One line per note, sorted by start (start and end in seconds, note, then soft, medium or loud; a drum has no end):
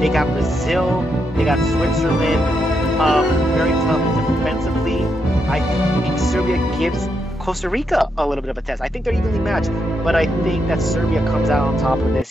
0.00 1.38 B1 medium
0.00 1.19 D3 medium
0.00 0.38 F#3 medium
0.00 0.39 F#3 loud
0.00 1.36 F#3 medium
0.00 1.19 B3 medium
0.00 1.36 B3 medium
0.00 1.36 D4 medium
0.00 1.32 F#4 medium
0.00 1.32 B4 medium
0.00 1.36 D5 medium
0.00 0.37 F#5 loud
0.00 taiko mid medium
0.14 0.20 B1 medium
0.14 0.20 B1 loud
0.14 0.19 D4 medium
0.27 0.32 B1 medium
0.27 0.32 D4 medium
0.27 taiko mid medium
0.39 0.44 B1 medium
0.39 0.45 B1 loud
0.39 1.10 E3 medium
0.39 1.12 E3 medium
0.39 0.44 D4 medium
0.39 1.12 E5 loud
0.39 taiko medium
0.51 0.56 B1 medium
0.51 0.57 D4 medium
0.63 0.68 B1 medium
0.63 0.69 B1 medium
0.63 0.69 B3 medium
0.76 0.81 B1 loud
0.76 0.81 D4 medium
0.76 taiko medium
0.88 0.93 B1 medium
0.88 0.93 D4 medium
1.00 1.05 B1 medium
1.00 1.05 B3 medium
1.12 1.17 B1 loud
1.12 1.17 D4 loud
1.36 1.41 A1 loud
1.36 5.25 A1 medium
1.36 1.41 A1 loud
1.36 5.19 E3 loud
1.36 5.23 A3 loud
1.36 5.19 C4 loud
1.36 5.24 C4 medium
1.36 1.41 C4 medium
1.36 2.05 E4 medium
1.36 5.23 E4 medium
1.36 2.05 E4 loud
1.36 5.23 E4 medium
1.36 5.19 A4 medium
1.36 5.23 C5 medium
1.36 5.24 C5 loud
1.36 2.05 E6 loud
1.36 taiko loud
1.48 1.53 A1 medium
1.48 1.54 C4 medium
1.48 taiko mid medium
1.60 1.65 A1 medium
1.60 1.66 A3 medium
1.60 taiko mid medium
1.73 1.77 A1 loud
1.73 1.78 C4 loud
1.73 taiko medium
1.85 1.90 A1 medium
1.85 1.90 C4 medium
1.97 taiko mid medium
2.09 2.14 A1 medium
2.09 2.14 A1 loud
2.09 2.14 C4 loud
2.09 2.33 D4 loud
2.09 2.33 D6 loud
2.21 2.26 A1 medium
2.21 2.27 C4 medium
2.21 taiko mid medium
2.32 2.38 A1 medium
2.32 2.38 A1 loud
2.32 2.39 C4 loud
2.32 3.06 E4 loud
2.32 3.05 E6 loud
2.32 taiko medium
2.45 2.50 A1 medium
2.45 2.51 C4 medium
2.57 2.62 A1 medium
2.57 2.63 A1 medium
2.57 2.63 A3 medium
2.69 2.74 A1 loud
2.69 2.75 C4 medium
2.69 taiko medium
2.81 2.86 A1 medium
2.81 2.87 C4 medium
2.93 2.98 A1 medium
2.93 2.99 A3 medium
3.06 3.10 A1 loud
3.06 3.11 A1 medium
3.06 3.11 C4 loud
3.06 3.30 F#4 loud
3.06 3.30 F#4 medium
3.06 3.30 F#6 loud
3.30 3.35 A1 medium
3.30 3.35 C4 medium
3.30 4.01 E4 loud
3.30 4.03 E4 loud
3.30 4.03 E6 loud
3.30 taiko loud
3.42 3.47 A1 medium
3.42 3.47 C4 medium
3.42 taiko mid medium
3.54 3.59 A1 medium
3.54 3.59 A3 medium
3.54 taiko mid medium
3.66 3.71 A1 medium
3.66 3.71 C4 medium
3.66 taiko medium
3.78 3.83 A1 medium
3.78 3.84 C4 medium
3.91 taiko mid medium
4.02 4.08 A1 loud
4.02 4.26 B3 medium
4.02 4.27 B3 loud
4.02 4.07 C4 medium
4.02 4.27 B5 loud
4.15 4.20 A1 medium
4.15 4.20 C4 medium
4.15 taiko mid medium
4.27 4.32 A1 loud
4.27 4.98 C4 medium
4.27 4.32 C4 loud
4.27 4.98 C4 medium
4.27 4.99 C6 loud
4.27 taiko medium
4.39 4.44 A1 medium
4.39 4.44 C4 medium
4.51 4.56 A1 medium
4.51 4.56 A3 medium
4.63 4.68 A1 loud
4.63 4.68 C4 loud
4.63 taiko medium
4.74 4.80 A1 medium
4.74 4.79 C4 medium
4.87 4.92 A1 medium
4.87 4.92 A3 medium
4.99 5.04 A1 loud
4.99 5.04 A1 medium
4.99 5.04 C4 medium
5.22 5.28 B1 medium
5.22 7.18 B1 medium
5.22 5.29 B1 loud
5.22 7.13 D3 medium
5.22 6.16 F#3 medium
5.22 6.16 F#3 loud
5.22 7.17 F#3 medium
5.22 5.28 B3 medium
5.22 7.13 B3 medium
5.22 7.17 B3 medium
5.22 7.17 D4 medium
5.22 7.17 D4 loud
5.22 7.17 F#4 medium
5.22 7.17 D5 medium
5.22 7.13 D5 loud
5.22 6.16 F#5 loud
5.22 taiko loud
5.35 5.40 B1 medium
5.35 5.40 B3 medium
5.35 taiko mid medium
5.47 5.53 B1 medium
5.47 5.52 F#3 medium
5.47 taiko mid medium
5.59 5.65 B1 medium
5.59 5.64 B3 medium
5.59 taiko medium
5.71 5.77 B1 medium
5.71 5.76 B3 medium
5.84 taiko mid medium
5.96 6.01 B1 loud
5.96 6.01 B1 medium
5.96 6.01 B3 medium
6.08 6.13 B1 medium
6.08 6.13 B3 medium
6.08 taiko mid medium
6.20 6.25 B1 medium
6.20 6.26 B1 medium
6.20 6.92 B3 medium
6.20 6.25 B3 medium
6.20 6.92 B3 medium
6.20 6.92 B5 loud
6.20 taiko medium
6.32 6.37 B1 medium
6.32 6.37 B3 medium
6.44 6.49 B1 medium
6.44 6.50 B1 medium
6.44 6.49 F#3 medium
6.56 6.61 B1 medium
6.56 6.61 B3 medium
6.56 taiko medium
6.68 6.73 B1 medium
6.68 6.74 B1 medium
6.68 6.73 B3 medium
6.81 6.86 B1 medium
6.81 6.85 F#3 medium
6.92 6.98 B1 medium
6.92 7.17 G3 medium
6.92 6.97 B3 medium
6.92 7.17 G5 medium
7.17 9.10 D1 medium
9.10 12.22 A1 medium
9.10 12.22 E3 medium
9.10 9.33 F#3 medium
9.10 12.22 A3 medium
9.10 12.22 C4 medium
9.10 12.22 E4 medium
9.10 9.33 F#4 medium
9.10 12.22 C5 medium
9.10 taiko loud
9.23 taiko low medium
9.35 10.08 E3 medium
9.35 10.06 E4 medium
9.59 taiko medium
10.07 10.32 G3 medium
10.07 10.31 G4 medium
10.07 taiko medium
10.20 taiko low medium
10.31 11.04 F#3 medium
10.31 11.04 F#4 medium
10.56 taiko medium
10.80 taiko low medium
11.04 11.77 E3 medium
11.04 11.77 E4 medium
11.04 taiko loud
11.16 taiko low soft
11.53 taiko medium
11.77 12.01 D3 medium
11.77 12.01 D4 medium
12.01 12.22 A3 medium
12.01 12.22 A4 medium
12.01 taiko medium
12.14 taiko low medium